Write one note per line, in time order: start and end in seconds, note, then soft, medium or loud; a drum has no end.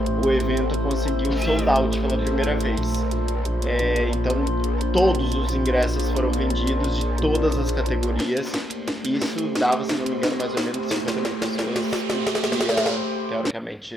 0.00 2.76 A1 medium
0.00 2.73 A3 medium
0.00 2.73 C5 medium
0.06 2.75 A4 medium
0.06 closed hi-hat medium
0.23 closed hi-hat medium
0.40 closed hi-hat medium
0.57 closed hi-hat medium
0.74 closed hi-hat medium
0.91 closed hi-hat medium
1.08 closed hi-hat medium
1.25 closed hi-hat medium
1.42 closed hi-hat medium
1.59 closed hi-hat medium
1.76 closed hi-hat medium
1.93 closed hi-hat medium
2.10 closed hi-hat medium
2.27 closed hi-hat medium
2.44 closed hi-hat medium
2.60 closed hi-hat medium
2.77 8.18 A#1 medium
2.77 8.16 A#3 medium
2.77 8.16 D4 medium
2.77 8.16 C5 medium
2.77 closed hi-hat medium
2.94 closed hi-hat medium
3.11 closed hi-hat medium
3.28 closed hi-hat medium
3.45 closed hi-hat medium
3.62 closed hi-hat medium
3.79 closed hi-hat medium
3.96 closed hi-hat medium
4.13 closed hi-hat medium
4.30 closed hi-hat medium
4.47 closed hi-hat medium
4.64 closed hi-hat medium
4.81 closed hi-hat medium
4.98 closed hi-hat medium
5.15 closed hi-hat medium
5.32 closed hi-hat medium
5.49 closed hi-hat medium
5.66 closed hi-hat medium
5.83 closed hi-hat medium
6.00 closed hi-hat medium
6.16 closed hi-hat medium
6.33 closed hi-hat medium
6.50 closed hi-hat medium
6.67 closed hi-hat medium
6.84 closed hi-hat medium
7.01 closed hi-hat medium
7.18 closed hi-hat medium
7.35 closed hi-hat loud
7.52 closed hi-hat medium
7.69 closed hi-hat medium
7.86 closed hi-hat medium
8.03 closed hi-hat medium
8.19 13.51 A3 medium
8.19 13.51 G4 medium
8.19 13.51 C5 medium
8.19 kick loud
8.19 snare soft
8.19 closed hi-hat medium
8.19 ride medium
8.19 riser medium
8.37 closed hi-hat medium
8.37 ride medium
8.45 snare medium
8.54 kick loud
8.54 snare soft
8.54 snare loud
8.54 closed hi-hat medium
8.54 ride medium
8.70 closed hi-hat medium
8.70 ride medium
8.87 kick loud
8.87 snare medium
8.87 closed hi-hat medium
8.87 ride medium
8.95 snare soft
9.05 closed hi-hat medium
9.05 ride medium
9.14 snare soft
9.22 kick loud
9.22 snare medium
9.22 snare loud
9.22 closed hi-hat medium
9.22 ride medium
9.38 closed hi-hat medium
9.38 ride medium
9.55 kick loud
9.55 snare medium
9.55 closed hi-hat medium
9.55 ride medium
9.63 snare soft
9.72 closed hi-hat medium
9.72 ride medium
9.89 kick loud
9.89 snare medium
9.89 snare loud
9.89 closed hi-hat medium
9.89 ride medium
9.99 snare soft
10.06 closed hi-hat loud
10.06 ride medium
10.23 kick loud
10.23 snare medium
10.23 closed hi-hat medium
10.23 ride medium
10.32 snare soft
10.39 closed hi-hat medium
10.39 ride medium
10.57 kick loud
10.57 snare medium
10.57 snare loud
10.57 closed hi-hat medium
10.57 ride medium
10.74 closed hi-hat medium
10.74 ride medium
10.83 ride soft
10.91 kick loud
10.91 snare medium
10.91 closed hi-hat medium
10.91 ride medium
11.08 snare medium
11.08 closed hi-hat medium
11.08 ride medium
11.16 snare medium
11.25 kick loud
11.25 snare medium
11.25 snare loud
11.25 closed hi-hat medium
11.25 ride medium
11.42 snare medium
11.42 closed hi-hat medium
11.42 ride medium
11.58 kick loud
11.58 snare medium
11.58 closed hi-hat medium
11.58 ride medium
11.67 snare soft
11.76 snare medium
11.76 closed hi-hat medium
11.76 ride medium
11.84 snare soft
11.93 kick loud
11.93 snare medium
11.93 snare loud
11.93 closed hi-hat medium
11.93 ride medium
12.09 snare loud
12.09 snare medium
12.09 closed hi-hat medium
12.09 ride medium
12.19 snare soft
12.27 kick loud
12.27 snare medium
12.27 closed hi-hat medium
12.27 ride medium
12.35 snare loud
12.35 snare medium
12.35 ride medium
12.43 snare soft
12.43 snare medium
12.43 closed hi-hat medium
12.52 snare medium
12.52 ride medium
12.60 kick loud
12.60 snare loud
12.60 closed hi-hat medium
12.60 ride medium
12.69 snare medium
12.69 snare soft
12.77 snare medium
12.77 snare loud
12.77 closed hi-hat medium
12.77 ride medium
12.86 snare medium
13.45 snare medium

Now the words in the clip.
O evento conseguiu sold out pela primeira vez. É, então, todos os ingressos foram vendidos de todas as categorias. Isso dava, se não me engano, mais ou menos 50 mil pessoas por dia, teoricamente,